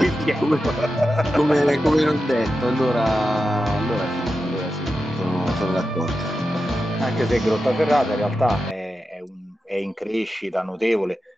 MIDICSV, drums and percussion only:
0, 0, Header, 1, 2, 480
1, 0, Start_track
1, 0, Tempo, 603622
1, 38, Time_signature, 4, 2, 24, 8
1, 6925, End_track
2, 0, Start_track
2, 0, Title_t, "Drums"
2, 33, Note_on_c, 9, 49, 69
2, 38, Note_on_c, 9, 36, 127
2, 43, Note_on_c, 9, 82, 113
2, 113, Note_off_c, 9, 49, 0
2, 118, Note_off_c, 9, 36, 0
2, 122, Note_off_c, 9, 82, 0
2, 283, Note_on_c, 9, 82, 77
2, 363, Note_off_c, 9, 82, 0
2, 509, Note_on_c, 9, 49, 60
2, 515, Note_on_c, 9, 36, 123
2, 517, Note_on_c, 9, 38, 115
2, 529, Note_on_c, 9, 82, 82
2, 588, Note_off_c, 9, 49, 0
2, 595, Note_off_c, 9, 36, 0
2, 596, Note_off_c, 9, 38, 0
2, 608, Note_off_c, 9, 82, 0
2, 773, Note_on_c, 9, 82, 74
2, 852, Note_off_c, 9, 82, 0
2, 994, Note_on_c, 9, 49, 58
2, 999, Note_on_c, 9, 36, 102
2, 1002, Note_on_c, 9, 82, 104
2, 1073, Note_off_c, 9, 49, 0
2, 1079, Note_off_c, 9, 36, 0
2, 1082, Note_off_c, 9, 82, 0
2, 1249, Note_on_c, 9, 82, 83
2, 1328, Note_off_c, 9, 82, 0
2, 1473, Note_on_c, 9, 82, 90
2, 1477, Note_on_c, 9, 36, 112
2, 1477, Note_on_c, 9, 49, 65
2, 1485, Note_on_c, 9, 38, 114
2, 1553, Note_off_c, 9, 82, 0
2, 1557, Note_off_c, 9, 36, 0
2, 1557, Note_off_c, 9, 49, 0
2, 1565, Note_off_c, 9, 38, 0
2, 1717, Note_on_c, 9, 82, 70
2, 1797, Note_off_c, 9, 82, 0
2, 1950, Note_on_c, 9, 82, 91
2, 1951, Note_on_c, 9, 49, 69
2, 1956, Note_on_c, 9, 36, 117
2, 2029, Note_off_c, 9, 82, 0
2, 2031, Note_off_c, 9, 49, 0
2, 2035, Note_off_c, 9, 36, 0
2, 2195, Note_on_c, 9, 82, 78
2, 2274, Note_off_c, 9, 82, 0
2, 2431, Note_on_c, 9, 49, 62
2, 2436, Note_on_c, 9, 36, 112
2, 2436, Note_on_c, 9, 82, 90
2, 2439, Note_on_c, 9, 38, 114
2, 2511, Note_off_c, 9, 49, 0
2, 2515, Note_off_c, 9, 36, 0
2, 2515, Note_off_c, 9, 82, 0
2, 2519, Note_off_c, 9, 38, 0
2, 2676, Note_on_c, 9, 82, 81
2, 2755, Note_off_c, 9, 82, 0
2, 2911, Note_on_c, 9, 49, 70
2, 2914, Note_on_c, 9, 36, 122
2, 2924, Note_on_c, 9, 82, 92
2, 2991, Note_off_c, 9, 49, 0
2, 2993, Note_off_c, 9, 36, 0
2, 3004, Note_off_c, 9, 82, 0
2, 3157, Note_on_c, 9, 82, 84
2, 3236, Note_off_c, 9, 82, 0
2, 3386, Note_on_c, 9, 49, 63
2, 3393, Note_on_c, 9, 36, 112
2, 3394, Note_on_c, 9, 38, 106
2, 3394, Note_on_c, 9, 82, 84
2, 3465, Note_off_c, 9, 49, 0
2, 3473, Note_off_c, 9, 36, 0
2, 3473, Note_off_c, 9, 38, 0
2, 3473, Note_off_c, 9, 82, 0
2, 3638, Note_on_c, 9, 82, 80
2, 3717, Note_off_c, 9, 82, 0
2, 3863, Note_on_c, 9, 49, 66
2, 3872, Note_on_c, 9, 82, 94
2, 3873, Note_on_c, 9, 36, 127
2, 3942, Note_off_c, 9, 49, 0
2, 3951, Note_off_c, 9, 82, 0
2, 3952, Note_off_c, 9, 36, 0
2, 4102, Note_on_c, 9, 82, 74
2, 4181, Note_off_c, 9, 82, 0
2, 4343, Note_on_c, 9, 82, 93
2, 4348, Note_on_c, 9, 49, 57
2, 4356, Note_on_c, 9, 36, 118
2, 4356, Note_on_c, 9, 38, 116
2, 4423, Note_off_c, 9, 82, 0
2, 4427, Note_off_c, 9, 49, 0
2, 4435, Note_off_c, 9, 38, 0
2, 4436, Note_off_c, 9, 36, 0
2, 4592, Note_on_c, 9, 82, 80
2, 4672, Note_off_c, 9, 82, 0
2, 4832, Note_on_c, 9, 82, 106
2, 4836, Note_on_c, 9, 36, 122
2, 4841, Note_on_c, 9, 38, 64
2, 4911, Note_off_c, 9, 82, 0
2, 4916, Note_off_c, 9, 36, 0
2, 4920, Note_off_c, 9, 38, 0
2, 4961, Note_on_c, 9, 38, 65
2, 5041, Note_off_c, 9, 38, 0
2, 5073, Note_on_c, 9, 82, 77
2, 5152, Note_off_c, 9, 82, 0
2, 5204, Note_on_c, 9, 38, 67
2, 5283, Note_off_c, 9, 38, 0
2, 5320, Note_on_c, 9, 36, 117
2, 5324, Note_on_c, 9, 82, 99
2, 5326, Note_on_c, 9, 38, 100
2, 5400, Note_off_c, 9, 36, 0
2, 5403, Note_off_c, 9, 82, 0
2, 5405, Note_off_c, 9, 38, 0
2, 5558, Note_on_c, 9, 82, 78
2, 5569, Note_on_c, 9, 38, 98
2, 5637, Note_off_c, 9, 82, 0
2, 5648, Note_off_c, 9, 38, 0
2, 5693, Note_on_c, 9, 38, 102
2, 5772, Note_off_c, 9, 38, 0
2, 5802, Note_on_c, 9, 36, 123
2, 5804, Note_on_c, 9, 49, 74
2, 5804, Note_on_c, 9, 57, 120
2, 5881, Note_off_c, 9, 36, 0
2, 5884, Note_off_c, 9, 49, 0
2, 5884, Note_off_c, 9, 57, 0
2, 6278, Note_on_c, 9, 49, 67
2, 6286, Note_on_c, 9, 38, 110
2, 6358, Note_off_c, 9, 49, 0
2, 6366, Note_off_c, 9, 38, 0
2, 6761, Note_on_c, 9, 36, 104
2, 6771, Note_on_c, 9, 49, 65
2, 6841, Note_off_c, 9, 36, 0
2, 6850, Note_off_c, 9, 49, 0
2, 6925, End_track
0, 0, End_of_file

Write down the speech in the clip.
come, come, come non detto, allora, allora sì, allora sì, sono, sono d'accordo. Anche se Grottaferrata in realtà è, è un- è in crescita notevole.